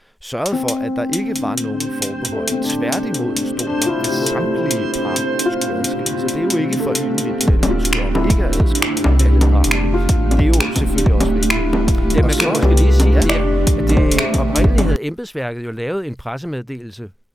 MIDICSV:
0, 0, Header, 1, 6, 480
1, 0, Start_track
1, 0, Key_signature, -1, "minor"
1, 0, Tempo, 447761
1, 333, Time_signature, 4, 2, 24, 8
1, 16038, End_track
2, 0, Start_track
2, 0, Title_t, "Synth texture"
2, 0, Program_c, 0, 99
2, 321, Note_on_c, 0, 72, 80
2, 8020, Note_off_c, 0, 72, 0
2, 15710, Note_on_c, 0, 77, 84
2, 16038, Note_off_c, 0, 77, 0
2, 16038, End_track
3, 0, Start_track
3, 0, Title_t, "Felt piano"
3, 0, Program_c, 1, 0
3, 503, Control_c, 1, 64, 127
3, 562, Note_on_c, 1, 60, 65
3, 1920, Note_off_c, 1, 60, 0
3, 2489, Note_on_c, 1, 57, 50
3, 2697, Note_on_c, 1, 60, 52
3, 2829, Note_on_c, 1, 62, 50
3, 3843, Note_off_c, 1, 57, 0
3, 3916, Note_off_c, 1, 62, 0
3, 3932, Note_on_c, 1, 62, 70
3, 3983, Note_off_c, 1, 60, 0
3, 4138, Note_on_c, 1, 65, 54
3, 4169, Note_on_c, 1, 64, 70
3, 4379, Note_on_c, 1, 67, 49
3, 4516, Note_on_c, 1, 69, 48
3, 5285, Note_off_c, 1, 62, 0
3, 5424, Note_off_c, 1, 65, 0
3, 5524, Note_off_c, 1, 64, 0
3, 5665, Note_off_c, 1, 67, 0
3, 5817, Note_off_c, 1, 69, 0
3, 5848, Note_on_c, 1, 65, 73
3, 7203, Note_off_c, 1, 65, 0
3, 7287, Note_on_c, 1, 69, 50
3, 8028, Control_c, 1, 64, 0
3, 8190, Control_c, 1, 64, 127
3, 8207, Note_off_c, 1, 69, 0
3, 8247, Note_on_c, 1, 65, 57
3, 8730, Note_on_c, 1, 64, 70
3, 9603, Note_off_c, 1, 65, 0
3, 10084, Note_off_c, 1, 64, 0
3, 10415, Note_on_c, 1, 62, 61
3, 10651, Note_on_c, 1, 65, 71
3, 11766, Note_off_c, 1, 62, 0
3, 12004, Note_off_c, 1, 65, 0
3, 12329, Note_on_c, 1, 64, 71
3, 13055, Note_on_c, 1, 65, 67
3, 13271, Note_on_c, 1, 69, 51
3, 13412, Note_on_c, 1, 71, 50
3, 13537, Note_on_c, 1, 67, 72
3, 13684, Note_off_c, 1, 64, 0
3, 14249, Note_on_c, 1, 74, 72
3, 14407, Note_off_c, 1, 65, 0
3, 14551, Note_off_c, 1, 69, 0
3, 14705, Note_off_c, 1, 71, 0
3, 14887, Note_off_c, 1, 67, 0
3, 14970, Note_on_c, 1, 72, 79
3, 15181, Note_on_c, 1, 76, 49
3, 15604, Note_off_c, 1, 74, 0
3, 15710, Control_c, 1, 64, 0
3, 15889, Note_off_c, 1, 72, 0
3, 15908, Control_c, 1, 64, 127
3, 16038, Note_off_c, 1, 76, 0
3, 16038, End_track
4, 0, Start_track
4, 0, Title_t, "Ambient pad"
4, 0, Program_c, 2, 92
4, 330, Note_on_c, 2, 57, 68
4, 467, Note_on_c, 2, 62, 73
4, 1247, Note_on_c, 2, 67, 71
4, 1499, Note_on_c, 2, 60, 72
4, 15690, Note_off_c, 2, 60, 0
4, 16038, Note_off_c, 2, 57, 0
4, 16038, Note_off_c, 2, 62, 0
4, 16038, Note_off_c, 2, 67, 0
4, 16038, End_track
5, 0, Start_track
5, 0, Title_t, "Sub bass"
5, 0, Program_c, 3, 38
5, 8015, Note_on_c, 3, 26, 96
5, 9204, Note_off_c, 3, 26, 0
5, 9703, Note_on_c, 3, 36, 89
5, 10317, Note_off_c, 3, 36, 0
5, 10338, Note_on_c, 3, 29, 82
5, 10795, Note_off_c, 3, 29, 0
5, 10897, Note_on_c, 3, 33, 97
5, 11365, Note_off_c, 3, 33, 0
5, 11616, Note_on_c, 3, 26, 90
5, 11842, Note_off_c, 3, 26, 0
5, 11859, Note_on_c, 3, 26, 98
5, 13046, Note_off_c, 3, 26, 0
5, 13534, Note_on_c, 3, 36, 89
5, 14153, Note_off_c, 3, 36, 0
5, 14174, Note_on_c, 3, 29, 79
5, 14633, Note_off_c, 3, 29, 0
5, 14736, Note_on_c, 3, 33, 100
5, 14970, Note_off_c, 3, 33, 0
5, 14977, Note_on_c, 3, 26, 82
5, 15202, Note_off_c, 3, 26, 0
5, 15620, Note_on_c, 3, 31, 80
5, 15691, Note_off_c, 3, 31, 0
5, 15696, Note_on_c, 3, 31, 97
5, 16038, Note_off_c, 3, 31, 0
5, 16038, End_track
6, 0, Start_track
6, 0, Title_t, "Drums"
6, 490, Note_on_c, 9, 42, 40
6, 598, Note_off_c, 9, 42, 0
6, 733, Note_on_c, 9, 42, 49
6, 840, Note_off_c, 9, 42, 0
6, 1214, Note_on_c, 9, 42, 51
6, 1321, Note_off_c, 9, 42, 0
6, 1453, Note_on_c, 9, 42, 28
6, 1560, Note_off_c, 9, 42, 0
6, 1689, Note_on_c, 9, 42, 51
6, 1796, Note_off_c, 9, 42, 0
6, 1934, Note_on_c, 9, 42, 41
6, 2041, Note_off_c, 9, 42, 0
6, 2167, Note_on_c, 9, 42, 52
6, 2274, Note_off_c, 9, 42, 0
6, 2410, Note_on_c, 9, 42, 41
6, 2517, Note_off_c, 9, 42, 0
6, 2654, Note_on_c, 9, 42, 52
6, 2761, Note_off_c, 9, 42, 0
6, 2892, Note_on_c, 9, 42, 29
6, 2999, Note_off_c, 9, 42, 0
6, 3135, Note_on_c, 9, 42, 52
6, 3242, Note_off_c, 9, 42, 0
6, 3370, Note_on_c, 9, 42, 30
6, 3477, Note_off_c, 9, 42, 0
6, 3607, Note_on_c, 9, 42, 52
6, 3714, Note_off_c, 9, 42, 0
6, 3849, Note_on_c, 9, 42, 43
6, 3957, Note_off_c, 9, 42, 0
6, 4091, Note_on_c, 9, 42, 54
6, 4198, Note_off_c, 9, 42, 0
6, 4333, Note_on_c, 9, 42, 43
6, 4440, Note_off_c, 9, 42, 0
6, 4571, Note_on_c, 9, 42, 50
6, 4679, Note_off_c, 9, 42, 0
6, 5046, Note_on_c, 9, 42, 54
6, 5153, Note_off_c, 9, 42, 0
6, 5292, Note_on_c, 9, 42, 28
6, 5399, Note_off_c, 9, 42, 0
6, 5533, Note_on_c, 9, 42, 52
6, 5640, Note_off_c, 9, 42, 0
6, 5781, Note_on_c, 9, 42, 44
6, 5888, Note_off_c, 9, 42, 0
6, 6019, Note_on_c, 9, 42, 50
6, 6126, Note_off_c, 9, 42, 0
6, 6263, Note_on_c, 9, 42, 41
6, 6371, Note_off_c, 9, 42, 0
6, 6499, Note_on_c, 9, 42, 53
6, 6606, Note_off_c, 9, 42, 0
6, 6737, Note_on_c, 9, 42, 29
6, 6844, Note_off_c, 9, 42, 0
6, 6970, Note_on_c, 9, 42, 54
6, 7078, Note_off_c, 9, 42, 0
6, 7211, Note_on_c, 9, 42, 29
6, 7318, Note_off_c, 9, 42, 0
6, 7451, Note_on_c, 9, 42, 52
6, 7559, Note_off_c, 9, 42, 0
6, 7697, Note_on_c, 9, 42, 42
6, 7804, Note_off_c, 9, 42, 0
6, 7940, Note_on_c, 9, 42, 51
6, 8015, Note_on_c, 9, 36, 112
6, 8047, Note_off_c, 9, 42, 0
6, 8122, Note_off_c, 9, 36, 0
6, 8178, Note_on_c, 9, 42, 43
6, 8178, Note_on_c, 9, 61, 61
6, 8285, Note_off_c, 9, 42, 0
6, 8285, Note_off_c, 9, 61, 0
6, 8415, Note_on_c, 9, 42, 54
6, 8498, Note_on_c, 9, 26, 102
6, 8522, Note_off_c, 9, 42, 0
6, 8605, Note_off_c, 9, 26, 0
6, 8738, Note_on_c, 9, 61, 62
6, 8845, Note_off_c, 9, 61, 0
6, 8896, Note_on_c, 9, 36, 96
6, 8899, Note_on_c, 9, 42, 55
6, 9003, Note_off_c, 9, 36, 0
6, 9006, Note_off_c, 9, 42, 0
6, 9144, Note_on_c, 9, 42, 30
6, 9217, Note_on_c, 9, 36, 99
6, 9251, Note_off_c, 9, 42, 0
6, 9324, Note_off_c, 9, 36, 0
6, 9381, Note_on_c, 9, 42, 54
6, 9459, Note_on_c, 9, 26, 104
6, 9488, Note_off_c, 9, 42, 0
6, 9566, Note_off_c, 9, 26, 0
6, 9615, Note_on_c, 9, 42, 45
6, 9693, Note_on_c, 9, 61, 66
6, 9722, Note_off_c, 9, 42, 0
6, 9800, Note_off_c, 9, 61, 0
6, 9856, Note_on_c, 9, 42, 54
6, 9964, Note_off_c, 9, 42, 0
6, 10089, Note_on_c, 9, 42, 44
6, 10089, Note_on_c, 9, 61, 62
6, 10197, Note_off_c, 9, 42, 0
6, 10197, Note_off_c, 9, 61, 0
6, 10335, Note_on_c, 9, 42, 55
6, 10411, Note_on_c, 9, 26, 105
6, 10442, Note_off_c, 9, 42, 0
6, 10518, Note_off_c, 9, 26, 0
6, 10815, Note_on_c, 9, 42, 56
6, 10818, Note_on_c, 9, 36, 102
6, 10922, Note_off_c, 9, 42, 0
6, 10925, Note_off_c, 9, 36, 0
6, 11055, Note_on_c, 9, 42, 29
6, 11055, Note_on_c, 9, 61, 35
6, 11138, Note_on_c, 9, 36, 94
6, 11162, Note_off_c, 9, 42, 0
6, 11162, Note_off_c, 9, 61, 0
6, 11245, Note_off_c, 9, 36, 0
6, 11293, Note_on_c, 9, 42, 56
6, 11368, Note_on_c, 9, 26, 102
6, 11400, Note_off_c, 9, 42, 0
6, 11475, Note_off_c, 9, 26, 0
6, 11532, Note_on_c, 9, 42, 45
6, 11532, Note_on_c, 9, 61, 36
6, 11538, Note_on_c, 9, 36, 57
6, 11639, Note_off_c, 9, 42, 0
6, 11639, Note_off_c, 9, 61, 0
6, 11645, Note_off_c, 9, 36, 0
6, 11771, Note_on_c, 9, 42, 55
6, 11857, Note_on_c, 9, 36, 120
6, 11878, Note_off_c, 9, 42, 0
6, 11965, Note_off_c, 9, 36, 0
6, 12012, Note_on_c, 9, 42, 43
6, 12012, Note_on_c, 9, 61, 61
6, 12119, Note_off_c, 9, 42, 0
6, 12119, Note_off_c, 9, 61, 0
6, 12249, Note_on_c, 9, 42, 54
6, 12331, Note_on_c, 9, 26, 109
6, 12357, Note_off_c, 9, 42, 0
6, 12438, Note_off_c, 9, 26, 0
6, 12576, Note_on_c, 9, 61, 55
6, 12683, Note_off_c, 9, 61, 0
6, 12734, Note_on_c, 9, 36, 101
6, 12736, Note_on_c, 9, 42, 54
6, 12841, Note_off_c, 9, 36, 0
6, 12843, Note_off_c, 9, 42, 0
6, 12974, Note_on_c, 9, 42, 30
6, 13055, Note_on_c, 9, 36, 99
6, 13081, Note_off_c, 9, 42, 0
6, 13162, Note_off_c, 9, 36, 0
6, 13214, Note_on_c, 9, 42, 56
6, 13293, Note_on_c, 9, 26, 104
6, 13321, Note_off_c, 9, 42, 0
6, 13401, Note_off_c, 9, 26, 0
6, 13451, Note_on_c, 9, 42, 44
6, 13535, Note_on_c, 9, 61, 61
6, 13558, Note_off_c, 9, 42, 0
6, 13642, Note_off_c, 9, 61, 0
6, 13693, Note_on_c, 9, 42, 53
6, 13801, Note_off_c, 9, 42, 0
6, 13933, Note_on_c, 9, 42, 41
6, 13933, Note_on_c, 9, 61, 58
6, 14040, Note_off_c, 9, 42, 0
6, 14040, Note_off_c, 9, 61, 0
6, 14169, Note_on_c, 9, 42, 54
6, 14252, Note_on_c, 9, 26, 105
6, 14276, Note_off_c, 9, 42, 0
6, 14359, Note_off_c, 9, 26, 0
6, 14653, Note_on_c, 9, 42, 55
6, 14654, Note_on_c, 9, 36, 106
6, 14760, Note_off_c, 9, 42, 0
6, 14761, Note_off_c, 9, 36, 0
6, 14894, Note_on_c, 9, 42, 29
6, 14894, Note_on_c, 9, 61, 32
6, 14975, Note_on_c, 9, 36, 97
6, 15001, Note_off_c, 9, 42, 0
6, 15001, Note_off_c, 9, 61, 0
6, 15082, Note_off_c, 9, 36, 0
6, 15131, Note_on_c, 9, 42, 52
6, 15206, Note_on_c, 9, 26, 103
6, 15238, Note_off_c, 9, 42, 0
6, 15314, Note_off_c, 9, 26, 0
6, 15371, Note_on_c, 9, 42, 42
6, 15371, Note_on_c, 9, 61, 35
6, 15375, Note_on_c, 9, 36, 59
6, 15478, Note_off_c, 9, 42, 0
6, 15478, Note_off_c, 9, 61, 0
6, 15483, Note_off_c, 9, 36, 0
6, 15605, Note_on_c, 9, 42, 51
6, 15695, Note_on_c, 9, 36, 113
6, 15712, Note_off_c, 9, 42, 0
6, 15803, Note_off_c, 9, 36, 0
6, 15846, Note_on_c, 9, 42, 39
6, 15846, Note_on_c, 9, 61, 59
6, 15954, Note_off_c, 9, 42, 0
6, 15954, Note_off_c, 9, 61, 0
6, 16038, End_track
0, 0, End_of_file